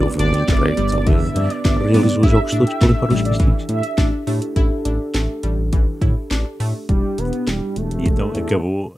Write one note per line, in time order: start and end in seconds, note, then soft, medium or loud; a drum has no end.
0.00 1.61 B3 medium
0.00 1.61 D4 medium
0.00 1.61 G4 medium
0.00 1.61 B4 medium
0.19 0.32 G1 loud
0.19 0.37 D4 medium
0.19 1.08 D5 loud
0.19 closed hi-hat medium
0.34 0.43 G5 medium
0.34 closed hi-hat medium
0.48 0.62 G1 loud
0.48 0.66 B3 medium
0.48 0.57 E5 medium
0.48 kick loud
0.48 snare loud
0.48 closed hi-hat medium
0.77 0.91 G1 medium
0.77 0.95 G3 medium
0.77 closed hi-hat medium
0.92 1.05 G1 loud
0.92 1.01 D5 medium
0.92 closed hi-hat medium
1.07 1.20 G1 loud
1.07 1.24 D3 medium
1.07 1.52 E5 loud
1.07 kick loud
1.07 closed hi-hat medium
1.36 1.49 G2 loud
1.36 1.54 D5 loud
1.36 closed hi-hat medium
1.50 1.64 D5 loud
1.50 closed hi-hat medium
1.65 1.78 G1 loud
1.65 2.23 B3 medium
1.65 1.82 D4 medium
1.65 2.22 D4 soft
1.65 2.22 G4 soft
1.65 2.23 B4 medium
1.65 2.25 D5 loud
1.65 1.74 E5 medium
1.65 kick loud
1.65 snare loud
1.65 closed hi-hat medium
1.94 2.07 G2 loud
1.94 2.11 B3 medium
1.94 2.03 D5 medium
1.94 open hi-hat medium
2.09 closed hi-hat medium
2.23 2.36 A1 loud
2.23 4.23 D4 medium
2.23 2.40 E4 loud
2.23 4.23 E4 medium
2.23 4.23 G4 medium
2.23 4.23 A4 medium
2.23 2.41 E5 loud
2.23 3.98 E5 loud
2.23 kick loud
2.23 closed hi-hat medium
2.52 2.65 A1 loud
2.52 2.70 D4 medium
2.52 closed hi-hat medium
2.67 2.76 G5 medium
2.67 closed hi-hat medium
2.81 2.95 A1 loud
2.81 2.99 A3 medium
2.81 2.90 E5 medium
2.81 kick loud
2.81 snare loud
2.81 closed hi-hat medium
3.10 3.24 A1 loud
3.10 3.28 G3 medium
3.10 open hi-hat medium
3.25 3.38 A1 loud
3.25 3.34 D5 medium
3.25 closed hi-hat medium
3.40 3.53 A1 loud
3.40 3.57 E3 medium
3.40 kick loud
3.40 closed hi-hat medium
3.69 3.82 A2 loud
3.69 4.10 E5 medium
3.69 closed hi-hat medium
3.83 closed hi-hat medium
3.98 4.11 A1 loud
3.98 4.15 D4 medium
3.98 kick loud
3.98 snare loud
3.98 closed hi-hat medium
4.27 4.40 A2 loud
4.27 4.44 A3 medium
4.27 4.55 D4 medium
4.27 4.56 E4 medium
4.27 4.55 G4 medium
4.27 4.55 A4 medium
4.27 open hi-hat medium
4.42 closed hi-hat medium
4.56 4.69 A1 loud
4.56 6.85 D4 medium
4.56 4.74 E4 loud
4.56 6.85 G4 medium
4.56 6.85 A4 medium
4.56 kick loud
4.56 closed hi-hat medium
4.85 4.99 A1 loud
4.85 5.03 D4 medium
4.85 closed hi-hat medium
5.14 5.28 A1 loud
5.14 5.32 A3 medium
5.14 snare loud
5.14 closed hi-hat medium
5.43 5.57 A1 medium
5.43 5.61 G3 medium
5.43 closed hi-hat medium
5.58 5.71 A1 medium
5.73 5.86 A1 loud
5.73 5.90 E3 medium
5.73 kick medium
5.73 closed hi-hat medium
6.02 6.15 A2 loud
6.02 6.19 E4 medium
6.02 kick medium
6.02 closed hi-hat medium
6.31 6.44 A1 loud
6.31 6.48 D4 medium
6.31 snare loud
6.31 closed hi-hat medium
6.60 6.73 A2 medium
6.60 6.77 A3 medium
6.60 open hi-hat medium
6.89 7.02 E1 loud
6.89 7.20 G3 medium
6.89 8.62 D4 medium
6.89 8.62 E4 medium
6.89 8.62 G4 medium
6.89 kick loud
6.89 closed hi-hat medium
7.18 7.31 E1 medium
7.18 7.49 B3 medium
7.18 closed hi-hat medium
7.33 closed hi-hat soft
7.47 7.61 E1 medium
7.47 7.78 G3 medium
7.47 snare loud
7.47 closed hi-hat medium
7.76 7.90 E1 medium
7.76 8.62 A3 loud
7.76 closed hi-hat medium
7.91 8.04 E1 loud
7.91 closed hi-hat soft
8.06 8.19 E1 loud
8.06 kick medium
8.06 closed hi-hat medium
8.35 8.48 E2 loud
8.35 closed hi-hat medium
8.49 closed hi-hat soft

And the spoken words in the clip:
houve um interregno, salvo erro, realizou os jogos todos para limpar os castigos. E então acabou,